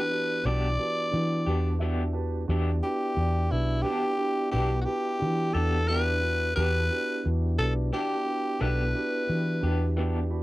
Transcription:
Already playing: E3 B3 D4 G4 B4
0.10 D4 F#4 G4 D5
0.43 B1 E3 B3 D4 F#4 G4 B4 D5
0.48 G4
0.78 D4 F#4 G4 B4
1.11 E3 D4 F#4 G4 B4
1.45 E2 D4 F#4 G4 B4
1.49 B3
1.79 E3 B3 D4 F#4 G4 D5 E5
1.83 D4 G4
2.13 D4 F#4 G4 B4 A5
2.48 E2 E3 B3 D4 E4 F#4 G4 D5
2.82 D4 F#4 G4 B4
3.16 E2 D4 F#4 G4 D5
3.50 B1 D4 E4 F#4 G4 B4
3.82 E3 B3 D4 F#4 G4 B4
3.87 D4 G4
4.17 D4 F#4 G4 B4
4.51 B1 E3 B3 D4 F#4 G4 B4
4.82 D4 F#4 G4
4.86 B4
5.18 E3 D4 F#4 G4 B4
5.53 E2 D4 F#4 G4 A4 B4
5.57 B3
5.86 E3 B3 D4 F#4 G4 B4 D5
5.91 G4
6.20 D4 F#4 G4 B4
6.55 E2 E3 B3 D4 E4 F#4 G4 B4
6.90 D4 F#4 G4 B4
7.25 E2 D4 F#4 G4 B4
7.58 B1 D4 F#4 G4 A4 B4
7.92 E3 B3 D4 F#4 G4 B4
8.25 D4 F#4 G4 B4
8.60 B1 E3 B3 D4 F#4 G4 A4 B4
8.95 D4 F#4 G4 B4
9.29 E3 D4 F#4 G4 B4
9.61 E2 D4 F#4 G4 B4
9.66 B3
9.96 E3 B3 D4 F#4 G4 B4 G5
10.00 G4
10.30 D4 F#4 G4 B4 B5

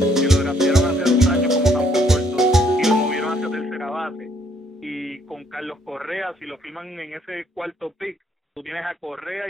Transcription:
Already playing: C#4 F#4 A4
0.01 G#4 C#5
0.16 C#4 A4, shekere
0.30 F#4, shekere
0.60 C#4 F#4 C#5, shekere
0.75 F#4 D5, shekere
0.90 C#4
1.05 B3 F#4, shekere
1.20 B3, shekere
1.34 B4 D5
1.49 B4 D5, shekere
1.65 F#4 D5, shekere
1.79 C#5 F#5
1.94 F#4 D5, shekere
2.08 B4, shekere
2.38 F#4 B4 F#5, shekere
2.53 B4 G#5, shekere
2.68 F#4
2.83 A3 A4 B4, shekere
2.87 A4 A5
2.91 A5

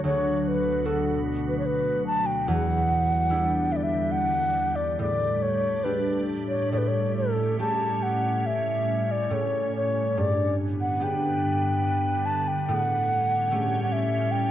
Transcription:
Already playing: D2 F#3 A3 D4 F#4
0.04 D2 B2 C#5
0.37 C#5
0.48 B4
0.84 B3 D4 F#4 A4
1.48 B4
1.59 C#5
1.66 B4
2.07 A5
2.26 G5
2.47 E2 D3 G3 F#5
3.29 G3 D4 E4
3.72 E5
3.76 D5
3.83 E5
4.12 F#5
4.76 D5
4.98 A2 D4 D5
5.42 C#5
5.84 A3 D4 G4 B4
6.48 C#5
6.72 A2 C#4 C#5
6.78 B4
6.88 C#5
7.17 A4
7.58 A3 C#4 G4 A5
8.03 F#5
8.46 E5
9.11 D5
9.30 A2 C#5
9.76 C#5
10.17 G2 D3 B3 D5
10.81 F#5
11.00 B3 D4 G4 G5
12.26 A5
12.48 G5
12.66 A2 G3 F#5
12.70 A2 C#4
13.51 A3 C#4 G4
13.83 F#5
13.93 E5
14.31 G5

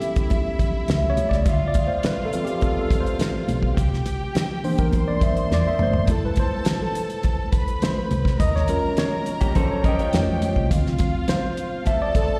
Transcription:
Already playing: G3 B3 C#4 E4 G4 A4 E5
0.02 closed hi-hat
0.16 kick, closed hi-hat
0.30 kick, closed hi-hat, muted conga, low conga
0.59 kick, closed hi-hat, muted conga, low conga
0.88 C#2 E5, snare, closed hi-hat, high conga
1.10 C#5
1.17 closed hi-hat, high conga
1.29 C#2 D5, kick, snare
1.46 D2 F4 E5 F5, kick, closed hi-hat, muted conga
1.68 D5
1.74 kick, closed hi-hat, muted conga
1.87 C5
2.03 B4, snare, closed hi-hat, high conga
2.25 A4
2.33 F3 C4 F4, closed hi-hat
2.45 G4, closed hi-hat
2.61 A4, kick, closed hi-hat, muted conga
2.81 A4
2.90 kick, closed hi-hat, muted conga
3.00 C5
3.06 closed hi-hat
3.19 snare, closed hi-hat, high conga
3.48 B1, closed hi-hat, high conga
3.63 kick
3.76 C2 G4 G5, kick, closed hi-hat, muted conga
3.93 snare
4.06 closed hi-hat, muted conga
4.35 snare, closed hi-hat, high conga
4.64 E3 A#3 D4 C5, open hi-hat
4.78 A#4, kick, closed hi-hat
4.92 C5 C6, kick, closed hi-hat, muted conga, low conga
5.08 D5
5.21 E5, kick, closed hi-hat, low conga
5.37 closed hi-hat
5.51 E2 D5, snare, high conga
5.68 E5
5.79 G1 C5, mid tom, high conga
5.93 floor tom
6.07 F1 G3 A3 E4 A4 A5, kick, closed hi-hat, muted conga
6.11 A4
6.25 B4
6.36 C5, kick, closed hi-hat, muted conga
6.65 snare, closed hi-hat, high conga
6.82 A4
6.95 closed hi-hat
7.10 closed hi-hat
7.23 kick, closed hi-hat, muted conga
7.52 B4 B5, kick, closed hi-hat, muted conga
7.68 closed hi-hat
7.82 C5, snare, closed hi-hat, high conga
8.11 C2, closed hi-hat, high conga
8.25 kick, snare
8.40 D#2 A#4 D#5 A#5, kick, closed hi-hat, muted conga
8.56 C#5, snare
8.68 G3 C#4 F4 A#4, closed hi-hat, muted conga
8.97 C#5, snare, closed hi-hat, high conga
9.26 closed hi-hat
9.41 A#3 G4, kick, closed hi-hat
9.55 C#4 A4 C5, kick, closed hi-hat, muted conga, low conga
9.71 C#5
9.84 C#4 G4 A#4 D#5 G5, kick, closed hi-hat, low conga
9.99 F4 C#5, closed hi-hat
10.13 F2, snare, closed hi-hat, high conga
10.42 closed hi-hat, high conga
10.56 C2, kick
10.69 D2 F3 C4 F4 F5, kick, closed hi-hat, muted conga
10.86 snare
10.99 kick, closed hi-hat, muted conga
11.28 C5, snare, closed hi-hat, high conga
11.57 closed hi-hat
11.86 A4 E5 A5, kick, closed hi-hat, muted conga
12.02 D5
12.14 A4, kick, closed hi-hat, muted conga

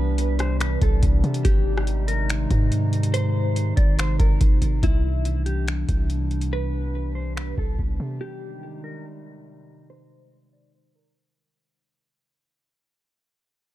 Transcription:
Already playing: C2 C3 E3 G3 B3 D4 B4
0.18 closed hi-hat
0.39 C5, cross-stick, closed hi-hat
0.60 B4, finger snap, closed hi-hat
0.82 C2 A4, kick, closed hi-hat
1.03 C2, kick, closed hi-hat
1.24 C3, closed hi-hat
1.34 closed hi-hat
1.45 G#1 C3 D#3 G#3 D#4 G4, kick, closed hi-hat
1.78 cross-stick
1.87 closed hi-hat
2.08 A#4, closed hi-hat
2.30 finger snap, closed hi-hat
2.51 G#2, kick, closed hi-hat
2.72 closed hi-hat
2.93 closed hi-hat
3.03 closed hi-hat
3.14 C5, closed hi-hat
3.56 closed hi-hat
3.77 G#1 D5, kick, closed hi-hat
3.99 C5, finger snap, closed hi-hat
4.19 G#1 A#4, kick, closed hi-hat
4.41 G#1, kick, closed hi-hat
4.62 G#1, closed hi-hat
4.83 C2 C3 E3 G3 B3 D4 E4, kick, closed hi-hat
5.25 closed hi-hat
5.46 G4, closed hi-hat
5.68 finger snap, closed hi-hat
5.89 C2, kick, closed hi-hat
6.10 closed hi-hat
6.31 closed hi-hat
6.41 closed hi-hat
6.53 B4
7.15 C5
7.37 B4, finger snap
7.58 C2 A4, kick
7.79 C2, kick
8.00 C3
8.21 C3 D#3 G3 G#3 D#4 G4
8.84 A#4
9.90 C5
10.53 D5
10.75 C5
10.95 A#4

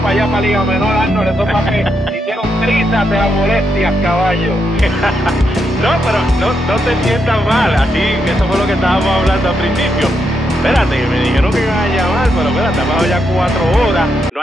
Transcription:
Already playing: E1 E2 B2 E3 B3 F#4
0.09 A5
0.34 F#5
0.80 C#1 C#2 G#2 C#3 D5
1.07 B0 B1 F#2 E5
1.54 D1 D2 A2
1.69 B0 B1 F#2
1.83 D5
2.29 F#5
2.43 A1 A2 E3 A3 E4 B4
3.05 E5
3.16 G1 G2 D3 G3 D4 A4
3.31 D5
4.05 A1 A2 E3 A3 E4 B4
4.78 B0 B1 F#2 B2 B3, kick, crash
5.28 crash
5.41 kick
5.55 snare, crash
5.77 E1 E2 B2 E3
6.03 A5, crash
6.29 F#5, kick, crash
6.75 C#1 C#2 G#2 C#3 F#4, crash
7.02 B0 B1 F#2 E5, snare, crash
7.50 D1 D2 A2, crash
7.63 B0 B1 F#2
7.77 D1 D2 A2 D3 D#5, kick, crash
7.97 D5
8.24 B0 B1 F#2 F#5, crash
8.37 A1 A2 E3, kick
8.50 B0 B1 F#2 B2, snare, crash
8.78 E5
8.99 D1 D2 A2 D3 E5, crash
9.24 B0 B1 F#2 D5, kick, crash
9.49 C#1 C#2 G#2
9.74 D1 D2 A2 D3 E4, crash
10.00 B0 B1 F#2, snare, crash
10.25 D1 D2 A2
10.48 E1 E2 B2 E3, crash
10.75 B0 B1 F#2 B2, kick, crash
11.25 crash
11.38 kick
11.52 snare, crash
11.73 E1 E2 B2 E3 F#4
11.90 F#5
11.99 A5, crash
12.25 F#5, kick, crash
12.72 C#1 C#2 G#2 C#3 D5, crash
12.99 B0 B1 F#2, snare, crash
13.04 E5
13.47 D1 D2 A2, crash
13.61 B0 B1 F#2
13.73 D1 D2 A2 D3, kick, crash
13.78 D5
14.22 B0 B1 F#2 B4, crash

